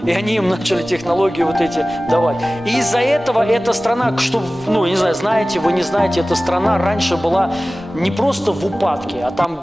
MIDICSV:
0, 0, Header, 1, 2, 480
1, 0, Start_track
1, 0, Key_signature, -2, "major"
1, 0, Tempo, 688863
1, 13, Time_signature, 3, 2, 24, 8
1, 1453, Tempo, 650054
1, 4813, Tempo, 692042
1, 6762, End_track
2, 0, Start_track
2, 0, Title_t, "Felt piano"
2, 0, Program_c, 0, 0
2, 0, Control_c, 0, 64, 127
2, 16, Note_on_c, 0, 46, 47
2, 22, Control_c, 0, 64, 0
2, 133, Control_c, 0, 64, 127
2, 257, Note_on_c, 0, 62, 33
2, 485, Note_on_c, 0, 74, 62
2, 511, Note_on_c, 0, 58, 48
2, 734, Note_off_c, 0, 62, 0
2, 737, Note_on_c, 0, 77, 65
2, 744, Note_off_c, 0, 74, 0
2, 744, Note_on_c, 0, 62, 44
2, 979, Note_on_c, 0, 79, 80
2, 988, Note_off_c, 0, 77, 0
2, 988, Note_on_c, 0, 53, 41
2, 1022, Note_on_c, 0, 77, 69
2, 1032, Note_off_c, 0, 79, 0
2, 1076, Note_off_c, 0, 77, 0
2, 1080, Note_on_c, 0, 79, 85
2, 1211, Note_off_c, 0, 62, 0
2, 1217, Note_on_c, 0, 77, 76
2, 1222, Note_on_c, 0, 62, 43
2, 1224, Note_off_c, 0, 79, 0
2, 1427, Note_off_c, 0, 46, 0
2, 1430, Note_off_c, 0, 58, 0
2, 1441, Note_off_c, 0, 53, 0
2, 1447, Note_off_c, 0, 62, 0
2, 1449, Note_on_c, 0, 46, 60
2, 1456, Note_on_c, 0, 81, 86
2, 1460, Note_off_c, 0, 77, 0
2, 1462, Note_on_c, 0, 75, 59
2, 1463, Control_c, 0, 64, 0
2, 1609, Control_c, 0, 64, 127
2, 1693, Note_on_c, 0, 70, 41
2, 1705, Note_off_c, 0, 81, 0
2, 1707, Note_on_c, 0, 79, 89
2, 1931, Note_on_c, 0, 67, 55
2, 1934, Note_on_c, 0, 77, 88
2, 1947, Note_off_c, 0, 79, 0
2, 2147, Note_off_c, 0, 75, 0
2, 2159, Note_off_c, 0, 70, 0
2, 2170, Note_on_c, 0, 70, 52
2, 2408, Note_on_c, 0, 55, 58
2, 2414, Note_on_c, 0, 75, 74
2, 2424, Note_off_c, 0, 77, 0
2, 2628, Note_off_c, 0, 70, 0
2, 2639, Note_on_c, 0, 70, 51
2, 2743, Note_off_c, 0, 75, 0
2, 2853, Note_off_c, 0, 46, 0
2, 2854, Note_off_c, 0, 67, 0
2, 2869, Note_off_c, 0, 55, 0
2, 2873, Note_off_c, 0, 70, 0
2, 2884, Note_on_c, 0, 48, 74
2, 2895, Control_c, 0, 64, 0
2, 3019, Control_c, 0, 64, 127
2, 3121, Note_on_c, 0, 67, 55
2, 3358, Note_on_c, 0, 63, 59
2, 3362, Note_on_c, 0, 75, 74
2, 3591, Note_off_c, 0, 75, 0
2, 3595, Note_off_c, 0, 67, 0
2, 3602, Note_on_c, 0, 75, 76
2, 3606, Note_on_c, 0, 67, 51
2, 3833, Note_on_c, 0, 81, 84
2, 3840, Note_on_c, 0, 55, 49
2, 3846, Note_off_c, 0, 75, 0
2, 4070, Note_off_c, 0, 67, 0
2, 4078, Note_on_c, 0, 79, 87
2, 4081, Note_on_c, 0, 67, 50
2, 4083, Note_off_c, 0, 81, 0
2, 4291, Note_off_c, 0, 48, 0
2, 4292, Note_off_c, 0, 63, 0
2, 4308, Note_off_c, 0, 55, 0
2, 4315, Note_off_c, 0, 67, 0
2, 4325, Note_on_c, 0, 41, 62
2, 4328, Note_off_c, 0, 79, 0
2, 4330, Note_on_c, 0, 82, 76
2, 4331, Control_c, 0, 64, 0
2, 4334, Note_on_c, 0, 77, 59
2, 4445, Control_c, 0, 64, 127
2, 4570, Note_on_c, 0, 60, 43
2, 4573, Note_on_c, 0, 81, 81
2, 4578, Note_off_c, 0, 82, 0
2, 4789, Note_off_c, 0, 77, 0
2, 4800, Note_off_c, 0, 41, 0
2, 4807, Note_off_c, 0, 60, 0
2, 4816, Note_on_c, 0, 41, 62
2, 4818, Note_on_c, 0, 79, 66
2, 4821, Control_c, 0, 64, 0
2, 4822, Note_off_c, 0, 81, 0
2, 4824, Note_on_c, 0, 72, 46
2, 4960, Control_c, 0, 64, 127
2, 5045, Note_on_c, 0, 60, 40
2, 5281, Note_on_c, 0, 57, 39
2, 5296, Note_on_c, 0, 77, 57
2, 5307, Note_off_c, 0, 79, 0
2, 5513, Note_off_c, 0, 72, 0
2, 5522, Note_off_c, 0, 60, 0
2, 5532, Note_on_c, 0, 60, 36
2, 5636, Note_off_c, 0, 77, 0
2, 5756, Note_off_c, 0, 41, 0
2, 5763, Note_off_c, 0, 57, 0
2, 5773, Note_off_c, 0, 60, 0
2, 5779, Note_on_c, 0, 43, 55
2, 5790, Control_c, 0, 64, 0
2, 5896, Control_c, 0, 64, 127
2, 6021, Note_on_c, 0, 62, 37
2, 6261, Note_on_c, 0, 79, 56
2, 6265, Note_on_c, 0, 58, 47
2, 6487, Note_off_c, 0, 62, 0
2, 6498, Note_on_c, 0, 62, 48
2, 6723, Note_on_c, 0, 84, 99
2, 6731, Note_on_c, 0, 50, 50
2, 6745, Note_off_c, 0, 79, 0
2, 6762, Note_off_c, 0, 43, 0
2, 6762, Note_off_c, 0, 50, 0
2, 6762, Note_off_c, 0, 58, 0
2, 6762, Note_off_c, 0, 62, 0
2, 6762, Note_off_c, 0, 84, 0
2, 6762, End_track
0, 0, End_of_file